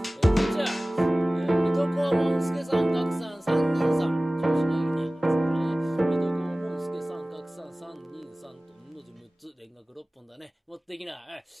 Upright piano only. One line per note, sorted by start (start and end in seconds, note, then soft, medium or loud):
0.23 0.93 G3 medium
0.23 0.93 A#3 medium
0.23 0.94 F4 medium
0.23 0.94 A4 loud
0.98 1.43 F3 medium
0.98 1.43 C4 medium
0.98 1.43 E4 medium
0.98 1.43 A4 medium
1.48 2.05 F3 medium
1.48 2.05 C4 medium
1.48 2.05 E4 medium
1.48 2.05 A4 loud
2.11 2.52 F3 medium
2.11 2.52 C4 medium
2.11 2.53 E4 medium
2.11 2.53 A4 loud
2.72 3.14 F3 medium
2.72 3.14 C4 medium
2.72 3.14 E4 medium
2.72 3.14 A4 loud
3.47 3.77 E3 medium
3.47 3.77 C4 medium
3.47 3.77 D4 medium
3.47 3.77 A#4 loud
3.80 4.38 E3 medium
3.80 4.38 C4 medium
3.80 4.39 D4 medium
3.80 4.39 A#4 medium
4.43 5.01 E3 medium
4.43 5.01 C4 medium
4.43 5.01 D4 medium
4.43 5.01 A#4 loud
5.23 5.93 E3 medium
5.23 5.93 C4 medium
5.23 5.94 D4 medium
5.23 5.94 A#4 medium
5.98 9.12 F3 medium
5.98 9.12 C4 medium
5.98 9.13 D4 medium
5.98 9.13 A4 medium